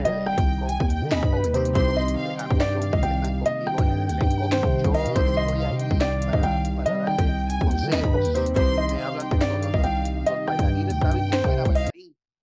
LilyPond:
<<
  \new Staff \with { instrumentName = "Violin section" } { \time 4/4 \key c \minor \tempo 4 = 141 r8 g''4 aes''8 g''8 b''8 r4 | c'''4 f''8 g''4 f''4. | r8 g''4 g''2 f''8 | c'''4 f''8 g''4 f''4. |
r8 g''4 aes''8 g''8 b''8 r4 | c'''4 f''8 g''4 f''4. | r8 g''4 g''2 f''8 | }
  \new Staff \with { instrumentName = "Grand piano" } { \time 4/4 \key c \minor ees''8 g''4. r8 ees''8 b'8 c''8 | c''8 ees''4. d''8. ees''16 g''8 r8 | ees''8 g''4. r8 c''4 ees''8 | c''8 ees''4. d''8. ees''16 g''8 r8 |
ees''8 g''4. r8 ees''8 b'8 c''8 | c''8 ees''4. d''8. ees''16 g''8 r8 | ees''8 g''4. r8 c''4 ees''8 | }
  \new Staff \with { instrumentName = "Synth keys" } { \time 4/4 \key c \minor <c c' ees' g'>2.~ <c c' ees' g'>8 <c c' ees' g'>8 | <c c' ees' g'>1~ | <c c' ees' g'>1 | <c c' ees' g'>1~ |
<c c' ees' g'>2.~ <c c' ees' g'>8 <c c' ees' g'>8 | <c c' ees' g'>1~ | <c c' ees' g'>1 | }
  \new Staff \with { instrumentName = "Ambient pad" } { \clef bass \time 4/4 \key c \minor <c ees g ees'>1~ | <c ees g ees'>1~ | <c ees g ees'>1~ | <c ees g ees'>1~ |
<c ees g ees'>1 | <c ees g ees'>1~ | <c ees g ees'>1 | }
  \new Staff \with { instrumentName = "808-style bass" } { \clef bass \time 4/4 \key c \minor g8. c,4 ees,8 ees16 ees,16 g,8 ees,8. | c,4 r8. g,4 c,16 c,4 | r8. g,8. d,16 g,4 c8 c,8 c16 | c,4~ c,16 c8 c,4 g,16 c,4 |
g8. c,4 ees,8 ees16 ees,16 g,8 ees,8. | c,4 r8. g,4 c,16 c,4 | r8. g,8. d,16 g,4 c8 c,8 c16 | }
  \new DrumStaff \with { instrumentName = "Drums" } \drummode { \time 4/4 hh8 ss16 <hh bd>16 r8 hh16 bd16 hh8 <hc hh sn>16 bd16 r16 hh16 hh16 hh16 | <hh bd>8. hh16 r8 hh16 bd16 <hc hh sn>8 hh16 bd16 hh8 hh8 | hh8 ss16 <hh bd>16 r8 hh16 bd16 hh8 <hc hh sn>16 bd16 r16 <hh bd>16 <hh hho>16 hh16 | <hh bd>8. hh16 r8 hh16 bd16 <hc hh sn>8 hh16 bd16 hh8 hh8 |
hh8 ss16 <hh bd>16 r8 hh16 bd16 hh8 <hc hh sn>16 bd16 r16 hh16 hh16 hh16 | <hh bd>8. hh16 r8 hh16 bd16 <hc hh sn>8 hh16 bd16 hh8 hh8 | hh8 ss16 <hh bd>16 r8 hh16 bd16 hh8 <hc hh sn>16 bd16 r16 <hh bd>16 <hh hho>16 hh16 | }
>>